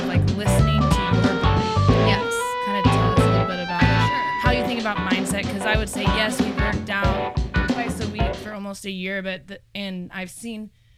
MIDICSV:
0, 0, Header, 1, 7, 480
1, 0, Start_track
1, 0, Tempo, 644468
1, 1404, Time_signature, 4, 2, 24, 8
1, 6370, End_track
2, 0, Start_track
2, 0, Title_t, "Harmonica"
2, 0, Program_c, 0, 22
2, 451, Note_on_c, 0, 76, 94
2, 582, Note_off_c, 0, 76, 0
2, 599, Note_on_c, 0, 74, 76
2, 684, Note_off_c, 0, 74, 0
2, 699, Note_on_c, 0, 71, 76
2, 845, Note_on_c, 0, 70, 83
2, 856, Note_off_c, 0, 71, 0
2, 1088, Note_on_c, 0, 69, 95
2, 1099, Note_off_c, 0, 70, 0
2, 1321, Note_on_c, 0, 74, 84
2, 1332, Note_off_c, 0, 69, 0
2, 1416, Note_on_c, 0, 73, 89
2, 1427, Note_off_c, 0, 74, 0
2, 1546, Note_on_c, 0, 71, 92
2, 1557, Note_off_c, 0, 73, 0
2, 1651, Note_on_c, 0, 70, 102
2, 1662, Note_off_c, 0, 71, 0
2, 1796, Note_on_c, 0, 71, 93
2, 1807, Note_off_c, 0, 70, 0
2, 2127, Note_off_c, 0, 71, 0
2, 2133, Note_on_c, 0, 73, 93
2, 2351, Note_off_c, 0, 73, 0
2, 2384, Note_on_c, 0, 69, 77
2, 2384, Note_on_c, 0, 73, 77
2, 2384, Note_on_c, 0, 76, 111
2, 2437, Note_off_c, 0, 69, 0
2, 2438, Note_off_c, 0, 73, 0
2, 2620, Note_on_c, 0, 79, 100
2, 2631, Note_off_c, 0, 76, 0
2, 2757, Note_on_c, 0, 81, 103
2, 2768, Note_off_c, 0, 79, 0
2, 2994, Note_on_c, 0, 83, 118
2, 3005, Note_off_c, 0, 81, 0
2, 3326, Note_off_c, 0, 83, 0
2, 6370, End_track
3, 0, Start_track
3, 0, Title_t, "Clean electric guitar"
3, 0, Program_c, 1, 27
3, 339, Note_on_c, 1, 71, 82
3, 342, Note_on_c, 1, 66, 75
3, 345, Note_on_c, 1, 55, 71
3, 345, Note_on_c, 1, 62, 69
3, 425, Note_off_c, 1, 55, 0
3, 427, Note_off_c, 1, 62, 0
3, 430, Note_off_c, 1, 66, 0
3, 431, Note_off_c, 1, 71, 0
3, 675, Note_on_c, 1, 55, 77
3, 681, Note_on_c, 1, 62, 83
3, 681, Note_on_c, 1, 66, 82
3, 683, Note_on_c, 1, 71, 98
3, 807, Note_off_c, 1, 71, 0
3, 810, Note_off_c, 1, 66, 0
3, 815, Note_off_c, 1, 62, 0
3, 830, Note_off_c, 1, 55, 0
3, 1069, Note_on_c, 1, 73, 104
3, 1075, Note_on_c, 1, 66, 86
3, 1078, Note_on_c, 1, 62, 79
3, 1082, Note_on_c, 1, 55, 76
3, 1165, Note_off_c, 1, 55, 0
3, 1167, Note_off_c, 1, 62, 0
3, 1167, Note_off_c, 1, 66, 0
3, 1173, Note_off_c, 1, 73, 0
3, 1401, Note_on_c, 1, 57, 120
3, 1408, Note_on_c, 1, 61, 110
3, 1411, Note_on_c, 1, 67, 111
3, 1411, Note_on_c, 1, 71, 114
3, 1573, Note_off_c, 1, 57, 0
3, 1577, Note_off_c, 1, 61, 0
3, 1579, Note_off_c, 1, 67, 0
3, 1579, Note_off_c, 1, 71, 0
3, 2115, Note_on_c, 1, 71, 103
3, 2123, Note_on_c, 1, 67, 115
3, 2126, Note_on_c, 1, 61, 108
3, 2130, Note_on_c, 1, 57, 110
3, 2290, Note_off_c, 1, 71, 0
3, 2294, Note_off_c, 1, 67, 0
3, 2296, Note_off_c, 1, 61, 0
3, 2298, Note_off_c, 1, 57, 0
3, 2354, Note_on_c, 1, 71, 107
3, 2357, Note_on_c, 1, 67, 112
3, 2361, Note_on_c, 1, 61, 110
3, 2364, Note_on_c, 1, 57, 118
3, 2529, Note_off_c, 1, 71, 0
3, 2531, Note_off_c, 1, 67, 0
3, 2533, Note_off_c, 1, 61, 0
3, 2535, Note_off_c, 1, 57, 0
3, 2824, Note_on_c, 1, 57, 108
3, 2825, Note_on_c, 1, 61, 117
3, 2832, Note_on_c, 1, 67, 105
3, 2836, Note_on_c, 1, 71, 110
3, 3003, Note_off_c, 1, 57, 0
3, 3004, Note_off_c, 1, 61, 0
3, 3008, Note_off_c, 1, 67, 0
3, 3010, Note_off_c, 1, 71, 0
3, 3308, Note_on_c, 1, 55, 67
3, 3313, Note_on_c, 1, 62, 77
3, 3315, Note_on_c, 1, 66, 77
3, 3319, Note_on_c, 1, 71, 86
3, 3465, Note_off_c, 1, 55, 0
3, 3468, Note_off_c, 1, 62, 0
3, 3468, Note_off_c, 1, 66, 0
3, 3470, Note_off_c, 1, 71, 0
3, 3691, Note_on_c, 1, 71, 56
3, 3699, Note_on_c, 1, 66, 52
3, 3701, Note_on_c, 1, 62, 52
3, 3706, Note_on_c, 1, 55, 49
3, 3778, Note_off_c, 1, 71, 0
3, 3780, Note_off_c, 1, 55, 0
3, 3782, Note_off_c, 1, 66, 0
3, 3783, Note_off_c, 1, 62, 0
3, 4176, Note_on_c, 1, 71, 67
3, 4179, Note_on_c, 1, 66, 65
3, 4185, Note_on_c, 1, 55, 59
3, 4185, Note_on_c, 1, 62, 56
3, 4265, Note_off_c, 1, 55, 0
3, 4268, Note_off_c, 1, 62, 0
3, 4273, Note_off_c, 1, 66, 0
3, 4273, Note_off_c, 1, 71, 0
3, 4504, Note_on_c, 1, 55, 76
3, 4512, Note_on_c, 1, 62, 77
3, 4513, Note_on_c, 1, 66, 84
3, 4514, Note_on_c, 1, 71, 78
3, 4645, Note_off_c, 1, 71, 0
3, 4653, Note_off_c, 1, 66, 0
3, 4657, Note_off_c, 1, 62, 0
3, 4664, Note_off_c, 1, 55, 0
3, 4898, Note_on_c, 1, 73, 72
3, 4904, Note_on_c, 1, 62, 67
3, 4905, Note_on_c, 1, 66, 71
3, 4910, Note_on_c, 1, 55, 68
3, 4983, Note_off_c, 1, 55, 0
3, 4986, Note_off_c, 1, 66, 0
3, 4987, Note_off_c, 1, 62, 0
3, 4992, Note_off_c, 1, 73, 0
3, 5231, Note_on_c, 1, 55, 83
3, 5236, Note_on_c, 1, 66, 82
3, 5237, Note_on_c, 1, 62, 84
3, 5243, Note_on_c, 1, 71, 92
3, 5405, Note_off_c, 1, 55, 0
3, 5407, Note_off_c, 1, 66, 0
3, 5408, Note_off_c, 1, 62, 0
3, 5411, Note_off_c, 1, 71, 0
3, 5618, Note_on_c, 1, 71, 59
3, 5622, Note_on_c, 1, 62, 45
3, 5623, Note_on_c, 1, 66, 52
3, 5625, Note_on_c, 1, 55, 49
3, 5703, Note_off_c, 1, 71, 0
3, 5705, Note_off_c, 1, 55, 0
3, 5705, Note_off_c, 1, 62, 0
3, 5705, Note_off_c, 1, 66, 0
3, 6098, Note_on_c, 1, 71, 72
3, 6103, Note_on_c, 1, 66, 73
3, 6108, Note_on_c, 1, 55, 50
3, 6109, Note_on_c, 1, 62, 65
3, 6187, Note_off_c, 1, 62, 0
3, 6188, Note_off_c, 1, 55, 0
3, 6192, Note_off_c, 1, 66, 0
3, 6197, Note_off_c, 1, 71, 0
3, 6370, End_track
4, 0, Start_track
4, 0, Title_t, "Picked electric bass"
4, 0, Program_c, 2, 34
4, 116, Note_on_c, 2, 31, 89
4, 196, Note_off_c, 2, 31, 0
4, 349, Note_on_c, 2, 35, 99
4, 432, Note_off_c, 2, 35, 0
4, 442, Note_on_c, 2, 38, 93
4, 650, Note_off_c, 2, 38, 0
4, 827, Note_on_c, 2, 33, 89
4, 911, Note_off_c, 2, 33, 0
4, 1072, Note_on_c, 2, 31, 89
4, 1153, Note_off_c, 2, 31, 0
4, 1312, Note_on_c, 2, 31, 96
4, 1393, Note_off_c, 2, 31, 0
4, 1403, Note_on_c, 2, 33, 117
4, 1575, Note_off_c, 2, 33, 0
4, 2124, Note_on_c, 2, 33, 124
4, 2295, Note_off_c, 2, 33, 0
4, 2363, Note_on_c, 2, 33, 100
4, 2534, Note_off_c, 2, 33, 0
4, 2846, Note_on_c, 2, 33, 101
4, 3016, Note_off_c, 2, 33, 0
4, 6370, End_track
5, 0, Start_track
5, 0, Title_t, "Muted clean electric guitar strokes"
5, 103, Note_on_c, 9, 29, 42
5, 177, Note_off_c, 9, 29, 0
5, 581, Note_on_c, 9, 29, 61
5, 656, Note_off_c, 9, 29, 0
5, 816, Note_on_c, 9, 29, 41
5, 891, Note_off_c, 9, 29, 0
5, 924, Note_on_c, 9, 29, 42
5, 998, Note_off_c, 9, 29, 0
5, 1174, Note_on_c, 9, 29, 38
5, 1248, Note_off_c, 9, 29, 0
5, 1317, Note_on_c, 9, 29, 46
5, 1391, Note_off_c, 9, 29, 0
5, 3550, Note_on_c, 9, 29, 37
5, 3624, Note_off_c, 9, 29, 0
5, 3789, Note_on_c, 9, 29, 36
5, 3864, Note_off_c, 9, 29, 0
5, 3946, Note_on_c, 9, 29, 40
5, 4021, Note_off_c, 9, 29, 0
5, 4274, Note_on_c, 9, 29, 40
5, 4349, Note_off_c, 9, 29, 0
5, 4419, Note_on_c, 9, 29, 44
5, 4493, Note_off_c, 9, 29, 0
5, 4654, Note_on_c, 9, 29, 45
5, 4729, Note_off_c, 9, 29, 0
5, 4759, Note_on_c, 9, 29, 35
5, 4834, Note_off_c, 9, 29, 0
5, 4992, Note_on_c, 9, 29, 36
5, 5067, Note_off_c, 9, 29, 0
5, 5137, Note_on_c, 9, 29, 46
5, 5212, Note_off_c, 9, 29, 0
5, 5475, Note_on_c, 9, 29, 33
5, 5549, Note_off_c, 9, 29, 0
5, 5714, Note_on_c, 9, 29, 41
5, 5788, Note_off_c, 9, 29, 0
5, 5866, Note_on_c, 9, 29, 42
5, 5941, Note_off_c, 9, 29, 0
5, 6196, Note_on_c, 9, 29, 45
5, 6270, Note_off_c, 9, 29, 0
5, 6346, Note_on_c, 9, 29, 40
5, 6370, Note_off_c, 9, 29, 0
5, 6370, End_track
6, 0, Start_track
6, 0, Title_t, "Muted picked electric bass strokes"
6, 930, Note_on_c, 9, 29, 54
6, 1005, Note_off_c, 9, 29, 0
6, 6370, End_track
7, 0, Start_track
7, 0, Title_t, "Drums"
7, 110, Note_on_c, 9, 62, 39
7, 110, Note_on_c, 9, 63, 82
7, 185, Note_off_c, 9, 62, 0
7, 185, Note_off_c, 9, 63, 0
7, 204, Note_on_c, 9, 64, 83
7, 207, Note_on_c, 9, 42, 73
7, 279, Note_off_c, 9, 64, 0
7, 281, Note_off_c, 9, 42, 0
7, 441, Note_on_c, 9, 36, 84
7, 441, Note_on_c, 9, 42, 86
7, 450, Note_on_c, 9, 62, 36
7, 515, Note_off_c, 9, 36, 0
7, 516, Note_off_c, 9, 42, 0
7, 524, Note_off_c, 9, 62, 0
7, 585, Note_on_c, 9, 62, 32
7, 596, Note_on_c, 9, 38, 37
7, 659, Note_off_c, 9, 62, 0
7, 670, Note_off_c, 9, 38, 0
7, 676, Note_on_c, 9, 63, 89
7, 680, Note_on_c, 9, 36, 97
7, 681, Note_on_c, 9, 42, 80
7, 751, Note_off_c, 9, 63, 0
7, 754, Note_off_c, 9, 36, 0
7, 756, Note_off_c, 9, 42, 0
7, 837, Note_on_c, 9, 38, 42
7, 912, Note_off_c, 9, 38, 0
7, 912, Note_on_c, 9, 63, 73
7, 920, Note_on_c, 9, 39, 102
7, 921, Note_on_c, 9, 42, 108
7, 925, Note_on_c, 9, 38, 105
7, 986, Note_off_c, 9, 63, 0
7, 995, Note_off_c, 9, 39, 0
7, 995, Note_off_c, 9, 42, 0
7, 999, Note_off_c, 9, 38, 0
7, 1068, Note_on_c, 9, 36, 102
7, 1143, Note_off_c, 9, 36, 0
7, 1165, Note_on_c, 9, 46, 80
7, 1165, Note_on_c, 9, 63, 87
7, 1165, Note_on_c, 9, 64, 88
7, 1240, Note_off_c, 9, 46, 0
7, 1240, Note_off_c, 9, 63, 0
7, 1240, Note_off_c, 9, 64, 0
7, 1403, Note_on_c, 9, 36, 101
7, 1404, Note_on_c, 9, 49, 78
7, 1408, Note_on_c, 9, 38, 102
7, 1478, Note_off_c, 9, 36, 0
7, 1478, Note_off_c, 9, 49, 0
7, 1483, Note_off_c, 9, 38, 0
7, 2121, Note_on_c, 9, 36, 111
7, 2125, Note_on_c, 9, 38, 117
7, 2196, Note_off_c, 9, 36, 0
7, 2199, Note_off_c, 9, 38, 0
7, 2362, Note_on_c, 9, 36, 107
7, 2367, Note_on_c, 9, 38, 103
7, 2437, Note_off_c, 9, 36, 0
7, 2442, Note_off_c, 9, 38, 0
7, 2840, Note_on_c, 9, 49, 88
7, 2842, Note_on_c, 9, 36, 115
7, 2844, Note_on_c, 9, 38, 100
7, 2914, Note_off_c, 9, 49, 0
7, 2916, Note_off_c, 9, 36, 0
7, 2919, Note_off_c, 9, 38, 0
7, 3319, Note_on_c, 9, 42, 70
7, 3320, Note_on_c, 9, 64, 71
7, 3322, Note_on_c, 9, 36, 96
7, 3393, Note_off_c, 9, 42, 0
7, 3394, Note_off_c, 9, 64, 0
7, 3397, Note_off_c, 9, 36, 0
7, 3464, Note_on_c, 9, 62, 38
7, 3476, Note_on_c, 9, 38, 28
7, 3539, Note_off_c, 9, 62, 0
7, 3550, Note_off_c, 9, 38, 0
7, 3572, Note_on_c, 9, 42, 77
7, 3646, Note_off_c, 9, 42, 0
7, 3711, Note_on_c, 9, 63, 78
7, 3785, Note_off_c, 9, 63, 0
7, 3800, Note_on_c, 9, 62, 34
7, 3802, Note_on_c, 9, 42, 89
7, 3810, Note_on_c, 9, 38, 90
7, 3874, Note_off_c, 9, 62, 0
7, 3877, Note_off_c, 9, 42, 0
7, 3884, Note_off_c, 9, 38, 0
7, 3951, Note_on_c, 9, 63, 73
7, 4026, Note_off_c, 9, 63, 0
7, 4045, Note_on_c, 9, 42, 65
7, 4047, Note_on_c, 9, 64, 60
7, 4054, Note_on_c, 9, 38, 30
7, 4119, Note_off_c, 9, 42, 0
7, 4122, Note_off_c, 9, 64, 0
7, 4129, Note_off_c, 9, 38, 0
7, 4279, Note_on_c, 9, 36, 77
7, 4281, Note_on_c, 9, 42, 69
7, 4353, Note_off_c, 9, 36, 0
7, 4355, Note_off_c, 9, 42, 0
7, 4434, Note_on_c, 9, 38, 32
7, 4509, Note_off_c, 9, 38, 0
7, 4519, Note_on_c, 9, 36, 78
7, 4519, Note_on_c, 9, 42, 63
7, 4524, Note_on_c, 9, 63, 79
7, 4593, Note_off_c, 9, 36, 0
7, 4593, Note_off_c, 9, 42, 0
7, 4598, Note_off_c, 9, 63, 0
7, 4676, Note_on_c, 9, 38, 32
7, 4750, Note_off_c, 9, 38, 0
7, 4760, Note_on_c, 9, 42, 99
7, 4763, Note_on_c, 9, 38, 91
7, 4763, Note_on_c, 9, 62, 27
7, 4763, Note_on_c, 9, 63, 61
7, 4834, Note_off_c, 9, 42, 0
7, 4837, Note_off_c, 9, 62, 0
7, 4837, Note_off_c, 9, 63, 0
7, 4838, Note_off_c, 9, 38, 0
7, 4910, Note_on_c, 9, 36, 91
7, 4914, Note_on_c, 9, 62, 31
7, 4984, Note_off_c, 9, 36, 0
7, 4988, Note_off_c, 9, 62, 0
7, 5008, Note_on_c, 9, 42, 62
7, 5014, Note_on_c, 9, 63, 72
7, 5014, Note_on_c, 9, 64, 79
7, 5083, Note_off_c, 9, 42, 0
7, 5088, Note_off_c, 9, 63, 0
7, 5088, Note_off_c, 9, 64, 0
7, 5247, Note_on_c, 9, 36, 90
7, 5247, Note_on_c, 9, 42, 83
7, 5254, Note_on_c, 9, 64, 72
7, 5321, Note_off_c, 9, 36, 0
7, 5322, Note_off_c, 9, 42, 0
7, 5328, Note_off_c, 9, 64, 0
7, 5489, Note_on_c, 9, 36, 80
7, 5496, Note_on_c, 9, 42, 68
7, 5564, Note_off_c, 9, 36, 0
7, 5570, Note_off_c, 9, 42, 0
7, 5631, Note_on_c, 9, 36, 84
7, 5640, Note_on_c, 9, 63, 86
7, 5705, Note_off_c, 9, 36, 0
7, 5714, Note_off_c, 9, 63, 0
7, 5725, Note_on_c, 9, 42, 83
7, 5728, Note_on_c, 9, 62, 35
7, 5732, Note_on_c, 9, 38, 89
7, 5799, Note_off_c, 9, 42, 0
7, 5802, Note_off_c, 9, 62, 0
7, 5807, Note_off_c, 9, 38, 0
7, 5876, Note_on_c, 9, 63, 74
7, 5950, Note_off_c, 9, 63, 0
7, 5967, Note_on_c, 9, 42, 66
7, 5971, Note_on_c, 9, 64, 69
7, 6042, Note_off_c, 9, 42, 0
7, 6045, Note_off_c, 9, 64, 0
7, 6111, Note_on_c, 9, 36, 83
7, 6185, Note_off_c, 9, 36, 0
7, 6207, Note_on_c, 9, 42, 76
7, 6211, Note_on_c, 9, 62, 32
7, 6281, Note_off_c, 9, 42, 0
7, 6286, Note_off_c, 9, 62, 0
7, 6370, End_track
0, 0, End_of_file